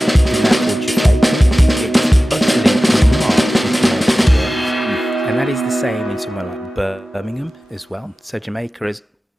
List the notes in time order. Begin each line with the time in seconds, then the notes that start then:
Already playing: B3 D#4 F#4 D#5
0.07 snare
0.15 B3 D#4 F#4 D#5, kick, closed hi-hat
0.25 snare
0.33 snare, closed hi-hat
0.43 B3 D#4 F#4 D#5, snare
0.51 snare, closed hi-hat
0.61 snare
0.69 B3 D#4 F#4 D#5, closed hi-hat
0.88 closed hi-hat
0.97 snare
1.05 kick, closed hi-hat
1.23 snare, closed hi-hat
1.32 snare
1.41 kick, closed hi-hat
1.51 snare
1.58 B3 D#4 F#4 D#5, kick, closed hi-hat
1.68 snare
1.77 closed hi-hat
1.86 B3 D#4 F#4 D#5
1.94 snare, closed hi-hat
2.04 snare
2.12 B3 D#4 F#4 D#5, kick, closed hi-hat
2.31 closed hi-hat
2.41 snare
2.48 snare, closed hi-hat
2.66 snare, closed hi-hat
2.75 snare
2.84 snare, closed hi-hat
2.89 snare, closed hi-hat
2.94 snare, closed hi-hat
3.01 B3 D#4 F#4 D#5, kick, closed hi-hat
3.11 snare
3.20 snare, closed hi-hat
3.29 B3 D#4 F#4 D#5, snare
3.37 snare, closed hi-hat
3.47 snare
3.55 B3 D#4 F#4 D#5, snare, closed hi-hat
3.65 snare
3.73 snare, closed hi-hat
3.83 snare, closed hi-hat
3.91 snare
4.00 snare, closed hi-hat
4.08 snare, closed hi-hat
4.18 B3 D#4 F#4 D#5, snare, closed hi-hat
4.27 B3 E4 F#4 D#5, kick, crash